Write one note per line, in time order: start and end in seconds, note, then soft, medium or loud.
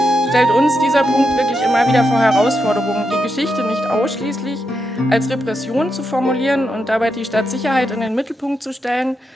0.00 1.84 F3 medium
0.00 1.06 C4 medium
0.00 0.75 D#4 medium
0.00 1.07 G#4 medium
0.00 0.26 G#5 loud
0.26 1.84 C3 medium
0.26 0.76 A#5 loud
0.75 1.55 D#4 medium
0.79 1.07 A#5 medium
1.05 1.86 C4 medium
1.05 1.82 G#4 medium
1.05 1.53 G#5 medium
1.53 2.34 D#4 medium
1.53 2.28 G5 loud
1.85 3.42 C3 medium
1.85 3.90 A#3 medium
2.31 5.46 D#4 medium
2.31 3.06 F5 medium
2.64 4.20 G3 medium
3.11 4.20 A#4 medium
3.11 3.25 D#5 medium
3.42 4.98 G2 medium
3.42 4.17 D#5 medium
3.92 4.67 A#3 medium
4.20 5.76 G3 medium
4.20 4.95 A#4 medium
4.68 4.97 A#3 medium
4.98 6.55 C3 medium
4.98 7.02 A#3 medium
5.46 8.08 D4 medium
5.76 7.33 G3 medium
6.25 7.33 A#4 medium
6.54 8.08 G2 medium
7.03 7.79 A#3 medium
7.33 8.08 G3 medium
7.33 8.08 A#4 medium
7.80 8.08 A#3 medium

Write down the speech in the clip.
stellt uns dieser Punkt wirklich immer wieder vor Herausforderungen, die Geschichte nicht ausschließlich als Repression zu formulieren und dabei die Stadtsicherheit in den Mittelpunkt zu stellen,